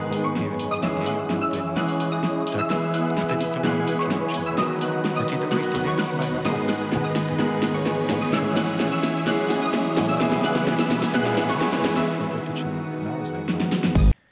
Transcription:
Already playing: G#2 D#3 G#3 B3 D#4 G#4 B4 F#5 F#6, riser
0.13 open hi-hat, shaker
0.24 B3 D#4 G#4 B4 C#5 C#6, shaker
0.36 snare, shaker
0.59 open hi-hat, shaker
0.71 B3 D#4 G#4 B4 D#5 D#6, shaker
0.82 E3 G#3 C#4 E4 G#4 C#5 E5 E6, snare, shaker
1.06 C#4 E4 G#4 C#5 F#5 F#6, open hi-hat, shaker
1.19 shaker
1.30 snare, shaker
1.41 C#4 E4 G#4 C#5 E5 E6
1.53 open hi-hat, shaker
1.65 shaker
1.76 E3 G#3 C#4 E4 G#4 C#5 F#5 F#6, snare, shaker
1.88 open hi-hat
2.00 open hi-hat, shaker
2.12 C#4 E4 G#4 C#5 D#5 D#6, shaker
2.23 snare, shaker
2.47 open hi-hat, shaker
2.59 C#4 E4 G#4 C#5 E5 E6, shaker
2.69 E3 G#3 B3 E4 G#4 B4 E5 E6, snare, shaker
2.94 B3 E4 G#4 B4 F#5 F#6, open hi-hat, shaker
3.06 shaker
3.17 snare, shaker
3.29 B3 E4 G#4 B4 E5 E6
3.41 open hi-hat, shaker
3.53 shaker
3.63 E3 G#3 B3 E4 G#4 B4 F#5 F#6, snare, shaker
3.87 open hi-hat, shaker
3.99 B3 E4 G#4 B4 C#5 C#6, shaker
4.11 snare, shaker
4.34 open hi-hat, shaker
4.46 B3 E4 G#4 B4 E5 E6, shaker
4.57 D#3 F#3 B3 D#4 F#4 B4 D#5 D#6, snare, shaker
4.81 B3 D#4 F#4 B4 F#5 F#6, open hi-hat, shaker
4.93 shaker
5.05 snare, shaker
5.16 B3 D#4 F#4 B4 D#5 D#6
5.28 open hi-hat, shaker
5.40 shaker
5.51 D#3 F#3 B3 D#4 F#4 B4 F#5 F#6, snare, shaker
5.63 open hi-hat
5.75 open hi-hat, shaker
5.87 B3 D#4 F#4 B4 C#5 C#6, shaker
5.98 B3 D#4 F#4 B4 F#5 F#6, snare, shaker
6.22 open hi-hat, shaker
6.34 shaker
6.44 G#2 D#3 G#3 B3 D#4 G#4 B4 D#5 D#6, snare, shaker
6.69 B3 D#4 G#4 B4 F#5 F#6, snare, open hi-hat, shaker
6.81 shaker
6.92 snare, shaker
7.04 B3 D#4 G#4 B4 D#5 D#6
7.16 snare, open hi-hat, shaker
7.28 shaker
7.38 G#2 D#3 G#3 B3 D#4 G#4 B4 F#5 F#6, snare, shaker
7.63 snare, open hi-hat, shaker
7.74 B3 D#4 G#4 B4 C#5 C#6, shaker
7.86 snare, shaker
8.10 snare, open hi-hat, shaker
8.21 B3 D#4 G#4 B4 D#5 D#6, shaker
8.32 E3 G#3 C#4 E4 G#4 C#5 E5 E6, snare, shaker
8.56 C#4 E4 G#4 C#5 F#5 F#6, snare, open hi-hat, shaker
8.69 shaker
8.80 snare, shaker
8.91 C#4 E4 G#4 C#5 E5 E6
9.03 snare, open hi-hat, shaker
9.16 shaker
9.26 E3 G#3 C#4 E4 G#4 C#5 F#5 F#6, snare, shaker
9.39 open hi-hat
9.50 snare, open hi-hat, shaker
9.62 C#4 E4 G#4 C#5 D#5 D#6, shaker
9.74 snare, shaker
9.97 snare, open hi-hat, shaker
10.09 C#4 E4 G#4 C#5 E5 E6, shaker
10.19 E3 G#3 B3 E4 G#4 B4 E5 E6, snare, shaker
10.32 snare
10.44 B3 E4 G#4 B4 F#5 F#6, snare, open hi-hat, shaker
10.56 snare, shaker
10.67 snare, shaker
10.79 B3 E4 G#4 B4 E5 E6, snare
10.91 snare, open hi-hat, shaker
11.03 snare, shaker
11.13 E3 G#3 B3 E4 G#4 B4 F#5 F#6, snare, shaker
11.26 snare
11.38 snare, open hi-hat, shaker
11.49 B3 E4 G#4 B4 C#5 C#6, snare, shaker
11.61 snare, shaker
11.73 snare
11.85 snare, open hi-hat, shaker
11.96 B3 E4 G#4 B4 E5 E6, snare, shaker
12.08 D#3 B3 F#4
13.02 swell
13.49 snare
13.60 snare
13.72 snare
13.84 snare
13.95 G#1 B2 G#3 B3 D#4 G#4 B4 D#5 D#6, kick, crash, impact, shaker

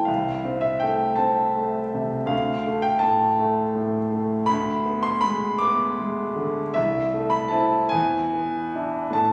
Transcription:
Already playing: E3 A3 C4 G5 A5 B5 C6
0.05 C2 F5
0.45 C4
0.61 E5
0.80 A3 G5
1.16 C4 A5
1.56 A3
1.94 C3
2.26 D2 F5
2.67 A3
2.82 G5
2.99 A2 A5
3.39 A3
3.75 A2
4.12 A3
4.46 D2 B5
4.86 B3
5.03 C6
5.21 G#3 B5
5.58 B3 D6
5.99 G#3
6.36 D3
6.74 C2 E5
7.13 A3
7.30 B5
7.48 C4 E4 A5
7.89 E2 G#5
8.33 B3
8.75 D4 E4
9.10 A2 A5

